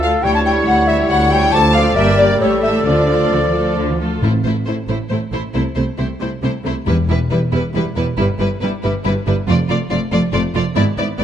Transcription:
Already playing: double bass section D2, cello section D2, bassoon A3, clarinet F4, oboe A4
0.02 viola section A3 F4, violin section A4 F5, flute F5
0.23 double bass section D2, cello section D2, timpani D3, viola section G3 E4, bassoon G3, clarinet E4, oboe C#5, violin section C#5 G5, flute G5
0.34 flute A5, violin section A5
0.45 viola section G3 E4, violin section C#5 G5, flute G5
0.67 double bass section D2, cello section D2, violin section F#5, flute F#5
0.87 viola section G3 E4, violin section C#5 E5, flute E5
1.10 double bass section D2, cello section D2, violin section F#5, flute F#5
1.30 viola section G3 E4, violin section C#5 G5, flute G5
1.52 double bass section D2, cello section D2, bassoon F3, clarinet A4, oboe D5, flute A5, violin section A5
1.74 viola section F3 F4, violin section D5 F5, flute F5
1.95 double bass section G1, cello section G2, bassoon G3, viola section A#3 G4, clarinet A#4, violin section D5 E5, flute E5
2.18 viola section A#3 G4, flute D5, violin section D5
2.39 double bass section A1, cello section A2, viola section A3 G4, clarinet A4, violin section A4 C#5, flute C#5, oboe E5
2.62 viola section A3 G4, violin section A4 E5, flute E5
2.84 double bass section D2, cello section D3, bassoon F3, viola section A3 F4, violin section A4 D5, oboe D5, flute D5
3.08 viola section A3 F4, violin section A4
3.30 double bass section D2, cello section D3
3.44 cello section E3
3.54 cello section F3, viola section A3 F4, violin section A4
3.76 double bass section D2, cello section D3
3.89 cello section E3
4.00 cello section F3, viola section A3 F4, violin section A4
4.21 double bass section A1, timpani A2, cello section A2, viola section A3, violin section E4 C5
4.43 double bass section A1, cello section A2, viola section A3, violin section E4 C5
4.65 double bass section A1, cello section A2, viola section A3, violin section E4 C5
4.87 double bass section A1, cello section A2, viola section A3, violin section E4 C5
5.10 double bass section A1, cello section A2, viola section A3, violin section E4 C5
5.32 double bass section A1, cello section A2, viola section A3, violin section E4 C5
5.54 double bass section C2, cello section C3, viola section A3, violin section E4 C5
5.76 double bass section C2, cello section C3, viola section A3, violin section E4 C5
5.98 double bass section C2, cello section C3, viola section A3, violin section E4 C5
6.20 double bass section C2, cello section C3, viola section A3, violin section E4 C5
6.42 double bass section C2, cello section C3, viola section A3, violin section E4 C5
6.64 double bass section C2, cello section C3, viola section A3, violin section E4 C5
6.86 double bass section E1, cello section E2, timpani E2, viola section G3, violin section E4 B4
7.09 double bass section E1, cello section E2, viola section G3, violin section E4 B4
7.30 double bass section E1, cello section E2, viola section G3, violin section E4 B4
7.52 double bass section E1, cello section E2, viola section G3, violin section E4 B4
7.74 double bass section E1, cello section E2, viola section G3, violin section E4 B4
7.96 double bass section E1, cello section E2, viola section G3, violin section E4 B4
8.17 double bass section G1, cello section G2, viola section G3, violin section E4 B4
8.39 double bass section G1, cello section G2, viola section G3, violin section E4 B4
8.61 double bass section G1, cello section G2, viola section G3, violin section E4 B4
8.83 double bass section G1, cello section G2, viola section G3, violin section E4 B4
9.04 double bass section G1, cello section G2, viola section G3, violin section E4 B4
9.27 double bass section G1, cello section G2, viola section G3, violin section E4 B4
9.48 double bass section F1, cello section F2, viola section A3, violin section F4 D5
9.68 double bass section F1, cello section F2, viola section A3, violin section F4 D5
9.90 double bass section F1, cello section F2, viola section A3, violin section F4 D5
10.12 double bass section F1, cello section F2, viola section A3, violin section F4 D5
10.32 double bass section F1, cello section F2, viola section A3, violin section F4 D5
10.54 double bass section F1, cello section F2, viola section A3, violin section F4 D5
10.75 double bass section G#1, cello section G#2, viola section B3, violin section E4 D5
10.97 double bass section G#1, cello section G#2, viola section B3, violin section E4 D5
11.18 cello section G#2, viola section B3, violin section E4 D5

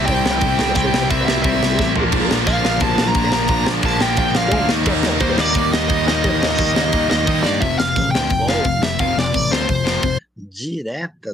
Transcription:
Already playing: distorted electric guitar C3 G3 C4 E4 G4
0.06 picked electric bass C2, distorted electric guitar C3 G3 C4 E4, lead electric guitar G5, kick, open hi-hat
0.25 picked electric bass C2, snare
0.41 picked electric bass C2, distorted electric guitar C3 G3 C4 E4, kick, open hi-hat
0.59 picked electric bass C2, distorted electric guitar C3 G3 C4 E4, snare
0.75 picked electric bass C2, distorted electric guitar C3 G3 C4 E4 G4, lead electric guitar G5, kick, open hi-hat
0.94 picked electric bass C2, snare
1.10 picked electric bass C2, distorted electric guitar C3 G3 C4 E4, lead electric guitar E5, kick, open hi-hat
1.27 picked electric bass C2, distorted electric guitar C3 G3 C4 E4 G4, snare
1.43 picked electric bass C2, distorted electric guitar C3 G3 C4 E4, lead electric guitar E5, kick, open hi-hat
1.62 picked electric bass C2, snare
1.79 picked electric bass A1, distorted electric guitar C3 G3 C4 E4, kick, snare
1.95 picked electric bass A#1, distorted electric guitar A#2 D3 F3 A#3 D4, floor tom
2.12 picked electric bass A#1, distorted electric guitar A#2 D3 F3 A#3 D4, kick, crash
2.30 picked electric bass A#1, snare
2.47 picked electric bass A#1, distorted electric guitar A#2 D3 F3 A#3 D4, lead electric guitar F5, kick, open hi-hat
2.64 picked electric bass A#1, distorted electric guitar A#2 D3 F3 A#3 D4, snare
2.80 picked electric bass A#1, distorted electric guitar A#2 D3 F3 A#3 D4, lead electric guitar A5, kick, open hi-hat
2.98 picked electric bass A#1, snare
3.08 lead electric guitar A#5
3.15 picked electric bass A#1, distorted electric guitar A#2 D3 F3 A#3 D4, kick, open hi-hat
3.31 picked electric bass A#1, distorted electric guitar A#2 D3 F3 A#3 D4, lead electric guitar A#5, snare
3.48 picked electric bass A#1, distorted electric guitar A#2 D3 F3 A#3 D4, kick, open hi-hat
3.67 picked electric bass A#1, snare
3.83 picked electric bass A#1, distorted electric guitar A#2 D3 F3 A#3 D4, lead electric guitar A5, kick, open hi-hat
4.00 picked electric bass A#1, distorted electric guitar A#2 D3 F3 A#3 D4, lead electric guitar G5, snare
4.17 picked electric bass A#1, distorted electric guitar A#2 D3 F3 A#3 D4, lead electric guitar G5, kick, open hi-hat
4.34 picked electric bass A#1, lead electric guitar F5, snare
4.51 picked electric bass D2, distorted electric guitar A#2 D3 F3 A#3 D4, kick, open hi-hat
4.69 picked electric bass D#2, distorted electric guitar D#3 G3 A#3 D#4, snare
4.86 picked electric bass D#2, distorted electric guitar D#3 G3 A#3 D#4, kick, crash
5.03 picked electric bass D#2, snare
5.20 picked electric bass D#2, distorted electric guitar D#3 G3 A#3 D#4, lead electric guitar C5, kick, open hi-hat
5.37 picked electric bass D#2, distorted electric guitar D#3 G3 A#3 D#4, lead electric guitar D5, snare
5.53 picked electric bass D#2, distorted electric guitar D#3 G3 A#3 D#4, kick, open hi-hat
5.73 picked electric bass D#2, lead electric guitar D#5, snare
5.88 picked electric bass D#2, distorted electric guitar D#3 G3 A#3 D#4, kick, open hi-hat
6.06 picked electric bass D#2, distorted electric guitar D#3 G3 A#3 D#4, lead electric guitar D#5, snare
6.23 picked electric bass D#2, distorted electric guitar D#3 G3 A#3 D#4, kick, open hi-hat
6.43 picked electric bass D#2, snare
6.58 picked electric bass D#2, distorted electric guitar D#3 G3 A#3 D#4, kick, open hi-hat
6.74 picked electric bass D#2, distorted electric guitar D#3 G3 A#3 D#4, snare
6.92 picked electric bass D#2, distorted electric guitar D#3 G3 A#3 D#4, kick, open hi-hat
7.10 picked electric bass D#2, lead electric guitar D#5, snare
7.27 picked electric bass D#2, distorted electric guitar D#3 G3 A#3 D#4, kick, open hi-hat
7.43 picked electric bass G2, distorted electric guitar D#3 G3 A#3 D#4, lead electric guitar D5, snare
7.61 picked electric bass F1, overdriven electric guitar F2 C3 F3, lead electric guitar E5, kick, open hi-hat
7.78 picked electric bass F1, overdriven electric guitar F2 C3, lead electric guitar F5, snare
7.96 picked electric bass A1, overdriven electric guitar F2 C3, kick, open hi-hat
8.11 picked electric bass D2, overdriven electric guitar F2 C3, lead electric guitar G5
8.15 overdriven electric guitar F3, snare
8.30 picked electric bass F1, overdriven electric guitar F2 C3, kick, open hi-hat
8.48 overdriven electric guitar F2 C3 F3, lead electric guitar F5, snare
8.64 picked electric bass F1, overdriven electric guitar F2 C3, kick, open hi-hat
8.80 picked electric bass F1, overdriven electric guitar F2 C3, lead electric guitar E5, snare
8.99 picked electric bass F1, overdriven electric guitar F2 C3 F3, lead electric guitar F5, kick, open hi-hat
9.16 picked electric bass F1, overdriven electric guitar F2 C3, lead electric guitar D5, snare
9.33 picked electric bass A1, overdriven electric guitar F2 C3, kick, open hi-hat
9.51 picked electric bass D2, overdriven electric guitar F2 C3 F3, lead electric guitar C5, snare
9.68 picked electric bass F1, overdriven electric guitar F2 C3, kick, open hi-hat
9.84 overdriven electric guitar F2 C3 F3, snare
10.03 picked electric bass F1, overdriven electric guitar F2 C3, kick, open hi-hat

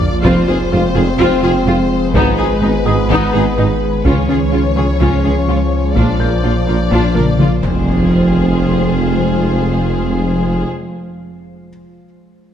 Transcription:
Already playing: sub bass A#1, ambient pad F3 A#3 F4 D5, violin section D5, felt piano G#6
0.01 taiko low
0.23 sub bass F1, tuba F1, double bass section F1, cello section F2, synth pluck F3, ambient pad G#3 C5, french horn section G#3 C4, violin section C4 C5, viola section F4, taiko
0.47 double bass section F1, tuba F1, cello section F2, viola section F4, synth pluck F4, violin section G#4
0.72 tuba F1, double bass section F1, cello section F2, synth pluck G#3, viola section F4, violin section F4
0.95 tuba F1, double bass section F1, cello section F2, viola section F4, synth pluck F4, violin section G#4
1.19 tuba F1, double bass section F1, cello section F2, synth pluck F3, violin section C4, viola section F4, taiko
1.43 double bass section F1, tuba F1, cello section F2, viola section F4, synth pluck F4, violin section G#4
1.66 double bass section F1, tuba F1, cello section F2, synth pluck C4, violin section F4, viola section F4
2.14 sub bass G#1, double bass section G#1, tuba G#1, cello section G#2, ambient pad D#3 G#4 B4, synth pluck G#3, violin section B3 B4, french horn section B3, viola section D#4, taiko
2.38 double bass section G#1, tuba G#1, cello section G#2, viola section D#4, synth pluck G#4, violin section G#4
2.62 double bass section G#1, tuba G#1, cello section G#2, synth pluck B3, viola section D#4, violin section D#4
2.86 double bass section G#1, tuba G#1, cello section G#2, viola section D#4, synth pluck G#4, violin section G#4, felt piano D#5 D#6
3.10 tuba G#1, double bass section G#1, cello section G#2, synth pluck G#3, violin section B3, viola section D#4, taiko
3.33 tuba G#1, double bass section G#1, cello section G#2, viola section D#4, synth pluck G#4, violin section G#4
3.58 tuba G#1, double bass section G#1, cello section G#2, violin section D#4, synth pluck D#4, viola section D#4
4.05 sub bass C#2, tuba C#2, double bass section C#2, synth pluck C#3, cello section C#3, french horn section F3 C#4, ambient pad F3 C#5, violin section C#4 C#5, viola section F4, taiko
4.29 tuba C#2, double bass section C#2, cello section C#3, synth pluck C#4, viola section F4, violin section G#4
4.52 double bass section C#2, tuba C#2, cello section C#3, synth pluck F3, violin section F4, viola section F4
4.76 tuba C#2, double bass section C#2, cello section C#3, synth pluck C#4, viola section F4, violin section G#4, felt piano C#6
5.00 double bass section C#2, tuba C#2, cello section C#3, synth pluck C#3, violin section C#4, viola section F4, taiko
5.24 tuba C#2, double bass section C#2, cello section C#3, synth pluck C#4, viola section F4, violin section G#4
5.48 tuba C#2, double bass section C#2, cello section C#3, synth pluck G#3, viola section F4, violin section F4
5.96 tuba A#1, sub bass A#1, double bass section A#1, cello section A#2, synth pluck A#3, ambient pad A#3 F4 D5, french horn section D4, violin section D4 D5, viola section F4, taiko
6.19 tuba A#1, double bass section A#1, cello section A#2, viola section F4, synth pluck A#4, violin section A#4, felt piano G6
6.43 tuba A#1, double bass section A#1, cello section A#2, synth pluck D4, viola section F4, violin section F4
6.67 tuba A#1, double bass section A#1, cello section A#2, viola section F4, synth pluck A#4, violin section A#4
6.91 tuba A#1, double bass section A#1, cello section A#2, synth pluck A#3, violin section D4, viola section F4, taiko
7.15 tuba A#1, double bass section A#1, cello section A#2, viola section F4, synth pluck A#4, violin section A#4, taiko mid
7.38 tuba A#1, double bass section A#1, cello section A#2, synth pluck F4, viola section F4, violin section F4, taiko mid
7.62 sub bass F1, tuba F1, double bass section F1, cello section F2, ambient pad F3 G#3 F4 C5, french horn section G#3 C4, viola section F4, violin section G#4 C5, taiko, impact

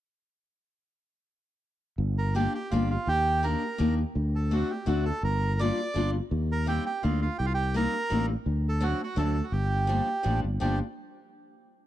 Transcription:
1.98 fretless electric bass G1
2.18 bandoneon A#4
2.35 steel-string acoustic guitar A#3 D4 F4 G4, bandoneon G4
2.55 bandoneon G4
2.71 fretless electric bass G1, steel-string acoustic guitar A#3 D4 F4 G4, bandoneon F4
2.90 bandoneon F4
3.07 fretless electric bass D#2, bandoneon G4
3.43 steel-string acoustic guitar A#3 D4 D#4 G4, bandoneon A#4
3.78 fretless electric bass D#2, steel-string acoustic guitar A#3 D4 D#4 G4
4.15 fretless electric bass D2
4.35 bandoneon A4
4.51 steel-string acoustic guitar A3 C4 D4 F#4, bandoneon F#4
4.71 bandoneon G4
4.86 fretless electric bass D2, steel-string acoustic guitar A3 C4 D4 F#4, bandoneon F#4
5.05 bandoneon A4
5.23 fretless electric bass G1, bandoneon A#4
5.59 steel-string acoustic guitar G3 A#3 D4 F4, bandoneon D5
5.94 fretless electric bass G1, steel-string acoustic guitar G3 A#3 D4 F4
6.31 fretless electric bass D#2
6.52 bandoneon A#4
6.66 steel-string acoustic guitar G3 A#3 C4 D#4, bandoneon G4
6.86 bandoneon G4
7.03 fretless electric bass D2, steel-string acoustic guitar G3 A#3 C4 D#4, bandoneon F4
7.22 bandoneon F4
7.38 fretless electric bass C2, bandoneon G4
7.46 bandoneon F4
7.54 bandoneon G4
7.74 steel-string acoustic guitar G3 A#3 C4 D#4, bandoneon A#4
8.10 fretless electric bass A1, steel-string acoustic guitar G3 A#3 C4 D#4
8.46 fretless electric bass D2
8.69 bandoneon A4
8.81 steel-string acoustic guitar F#3 A3 C4 D4, bandoneon F#4
9.04 bandoneon F#4
9.16 fretless electric bass D2, steel-string acoustic guitar F#3 A3 C4 D4, bandoneon A4
9.44 bandoneon F#4
9.52 fretless electric bass G1, bandoneon G4
9.87 steel-string acoustic guitar F3 G3 A#3 D4
10.23 fretless electric bass A1, steel-string acoustic guitar F3 G3 A#3 D4
10.44 fretless electric bass G1
10.60 fretless electric bass G1, steel-string acoustic guitar F3 G3 A#3 D4, bandoneon G4

